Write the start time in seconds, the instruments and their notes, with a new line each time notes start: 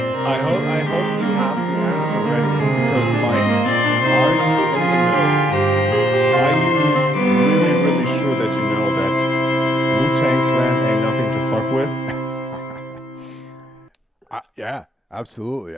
Already playing: cello A#2, viola C4, violin C5
0.16 cello C3, violin A#4
0.51 cello D3, viola A#3, violin G#4
0.86 cello D#3, viola G#3, violin G4
1.20 cello G3, viola A#3, violin A#4
1.38 viola C4
1.55 cello F3, viola A#3
1.73 viola G#3
1.90 cello D#3, viola G3, violin A#4
2.08 viola G#3
2.24 cello D3, viola A#3
2.43 viola G3
2.60 cello C3, viola G#3, violin G#4
2.78 viola A#3
2.94 cello A#2, viola C4
3.13 viola D4
3.30 cello G#2, viola C4, violin D#5 C6
3.48 viola A#3
3.66 cello A#2, viola C4, violin D5
3.84 viola D4
4.02 cello C3, viola D#4, violin C5
4.38 cello D#3, viola F4, violin A#4
4.57 viola G4
4.75 cello F3, viola F4, violin G#4 G#5
5.13 cello D3, violin G4
5.52 cello G2, viola G4, violin C5 A#5
5.91 cello A#2, viola G#4
6.12 viola G4
6.31 cello C3, viola F4, violin C6
6.52 viola D#4
6.73 cello D3, viola D4
6.95 viola C4
7.16 cello G3, viola B3, violin B4 D6
7.60 cello F3, viola D4
7.83 viola D#4
8.05 cello C3, viola E4, violin C5 C6